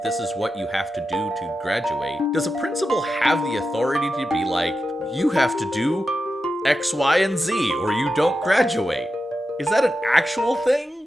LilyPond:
\new Staff \with { instrumentName = "Celesta" } { \time 6/8 \key bes \major \tempo 4. = 56 << { f''4. a''4 bes''8~ | bes''4 c'''8 bes''4 d'''8 | g''4. bes''4 d'''8 | c'''4. d'''16 c'''16 bes''16 a''16 g''16 ees''16 |
f''4. a''4 bes''8 | } \\ { bes'16 d''16 f''16 d''16 f''16 d''16 bes'16 f''16 d''16 f''16 d''16 f''16 | d'16 d''16 f''16 bes'16 f''16 d''16 d'16 bes'16 f''16 bes'16 f''16 d''16 | ees'16 bes'16 c''16 bes'16 c''16 bes'16 e'16 g'16 c''16 g'16 c''16 g'16 | f'16 a'16 c''16 a'16 c''16 a'16 f'16 c''16 a'16 c''16 a'16 c''16 |
bes'16 bes'16 d''16 bes'16 d''16 bes'16 bes'16 d''16 bes'16 d''16 bes'16 d''16 | } >> }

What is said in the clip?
this is what you have to do to graduate? Does a principal have the authority to be like, you have to do X, Y, and Z or you don't graduate? Is that an actual thing?